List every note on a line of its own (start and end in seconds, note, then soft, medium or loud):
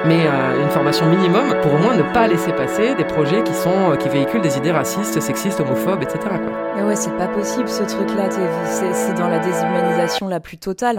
0.00 4.20 F#1 medium
0.00 4.26 F#3 medium
0.00 10.19 E4 medium
0.00 5.86 A4 medium
0.00 10.19 C#5 medium
0.00 4.25 F#5 medium
4.25 10.19 A1 medium
4.25 10.19 A3 medium
5.50 10.19 B4 medium
8.00 10.19 G5 medium